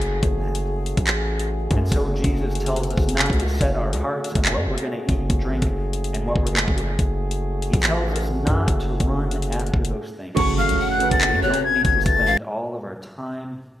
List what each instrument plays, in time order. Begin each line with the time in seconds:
Already playing: 808-style bass F#1, french horn section C#3 A3 F#4 G#4
0.02 closed hi-hat
0.23 808-style bass F#1, kick, closed hi-hat
0.55 closed hi-hat
0.86 closed hi-hat
0.97 808-style bass A1, kick, closed hi-hat
1.07 clap, closed hi-hat
1.40 closed hi-hat
1.71 808-style bass F#2, kick, closed hi-hat
1.92 808-style bass F#1, kick, closed hi-hat
2.24 808-style bass F#1, kick, closed hi-hat
2.55 closed hi-hat
2.66 closed hi-hat
2.76 closed hi-hat
2.83 closed hi-hat
2.90 closed hi-hat
2.98 808-style bass F#1, kick
3.09 closed hi-hat
3.19 clap, closed hi-hat
3.26 closed hi-hat
3.30 808-style bass C#2, kick, closed hi-hat
3.40 closed hi-hat
3.61 808-style bass F#1, french horn section C#3 G#4, kick, closed hi-hat
3.93 808-style bass C#2, closed hi-hat
4.24 closed hi-hat
4.35 808-style bass F#1, kick, closed hi-hat
4.45 clap, closed hi-hat
4.56 808-style bass F#2
4.66 808-style bass F#1
4.78 closed hi-hat
5.09 808-style bass F#1, kick, closed hi-hat
5.30 808-style bass F#1, kick, closed hi-hat
5.51 808-style bass A1
5.62 808-style bass F#1, kick, closed hi-hat
5.93 closed hi-hat
6.04 closed hi-hat
6.14 closed hi-hat
6.36 808-style bass F#1, kick
6.47 closed hi-hat
6.57 clap, closed hi-hat
6.68 808-style bass F#1, kick
6.78 closed hi-hat
6.99 808-style bass F#1, french horn section C#3 A3 F#4, kick, closed hi-hat
7.31 closed hi-hat
7.62 closed hi-hat
7.73 808-style bass A1, kick, closed hi-hat
7.83 clap, closed hi-hat
8.16 closed hi-hat
8.47 808-style bass F#2, kick, closed hi-hat
8.68 808-style bass F#1, kick, closed hi-hat
9.00 808-style bass F#1, kick, closed hi-hat
9.31 closed hi-hat
9.42 closed hi-hat
9.52 closed hi-hat
9.59 closed hi-hat
9.66 closed hi-hat
9.74 808-style bass F#1, kick
9.85 closed hi-hat
10.35 808-style bass F#1, french horn section C#3 A3 F#4, grand piano A3 C#4 F#4 G#4, flute C#6, kick, closed hi-hat, crash, impact
10.39 grand piano A4
10.58 pan flute F5, flute F6
10.69 808-style bass C#2, closed hi-hat
10.79 pan flute F#5
10.91 flute F#6
10.98 grand piano A3 C#4 F#4 G#4, closed hi-hat
11.03 grand piano B4
11.09 808-style bass F#1, grand piano A3 C#4 F#4 G#4, flute A6, kick, closed hi-hat
11.14 grand piano A4
11.21 clap, closed hi-hat
11.33 808-style bass F#2
11.42 808-style bass F#1, pan flute C#5, flute F#6
11.54 closed hi-hat
11.64 flute G#6
11.85 808-style bass F#1, flute G#6, kick, closed hi-hat
12.06 808-style bass F#1, flute A6, kick, closed hi-hat
12.27 808-style bass A1, pan flute F5